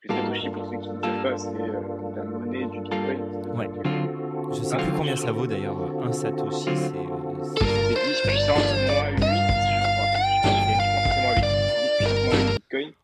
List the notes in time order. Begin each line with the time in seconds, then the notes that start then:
0.09 G#2 G3 A#3 B3 D#4 F4 F#4 A4 A#4
0.41 G2 A#3 D4 F4 A4
1.03 G3 A#3 F4 A4
2.92 G3 A#3 F4 A4
3.85 D3 F#3 C4 F4 F#4 A4
4.79 D3 F#3 C4 F4
6.67 D3 F#3 C4 F4
7.57 G1 G3 A4, kick, closed hi-hat
7.61 A#3 D4 F4 A4 A#4 A5
7.92 C5, closed hi-hat
8.24 G1, closed hi-hat
8.29 D5
8.55 G1 G3 A#3 F4 A4, snare, closed hi-hat
8.76 C5
8.86 D5, closed hi-hat
9.17 G2, kick, closed hi-hat
9.22 F5
9.49 G1, kick, closed hi-hat
9.81 closed hi-hat
9.85 F5
10.12 G5, closed hi-hat
10.43 G1 G3 A#3 F4 A4, snare, closed hi-hat
10.74 closed hi-hat
10.80 F5
11.05 kick, closed hi-hat
11.12 F5
11.37 G1 D4 F4 A#4 A5, kick, closed hi-hat
11.43 D5
11.68 closed hi-hat
12.00 G1, snare, closed hi-hat
12.06 A#4
12.30 G1 G3 A#3 F4 A4, snare, closed hi-hat
12.37 A#4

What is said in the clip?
les Satoshi, pour ceux qui ne savent pas, c'est euh, la monnaie du Bitcoin. Ouais. que Je sais plus combien ça vaut d'ailleurs. euh, Un Satoshi, c'est. euh, c'est- c'est- C'est 10 puissance moins 8, je crois. Je suis pas sûr. Je pense que c'est moins 8. 10 puissance moins 8 Bitcoin.